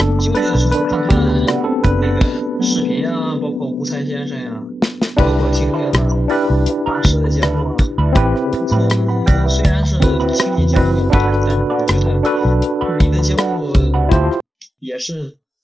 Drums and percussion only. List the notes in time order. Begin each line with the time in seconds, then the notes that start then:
0.00 cross-stick
0.35 closed hi-hat
0.72 closed hi-hat
1.10 kick, closed hi-hat
1.47 cross-stick, closed hi-hat
1.84 kick, closed hi-hat
2.21 kick, crash
4.82 snare
5.02 snare
5.18 kick, crash
5.39 cross-stick
5.55 closed hi-hat
5.93 cross-stick, closed hi-hat
6.30 open hi-hat
6.66 closed hi-hat
7.05 kick, closed hi-hat
7.42 cross-stick, closed hi-hat
7.78 kick, closed hi-hat
8.15 kick, closed hi-hat
8.36 cross-stick
8.53 closed hi-hat
8.90 cross-stick, closed hi-hat
9.27 kick, closed hi-hat
9.65 kick, closed hi-hat
10.02 kick, closed hi-hat
10.39 cross-stick, closed hi-hat
10.75 kick, open hi-hat
11.13 kick, closed hi-hat
11.33 cross-stick
11.50 closed hi-hat
11.88 cross-stick, closed hi-hat
12.25 closed hi-hat
12.62 closed hi-hat
13.00 kick, closed hi-hat
13.38 cross-stick, closed hi-hat
13.74 kick, closed hi-hat
14.11 kick, closed hi-hat
14.31 cross-stick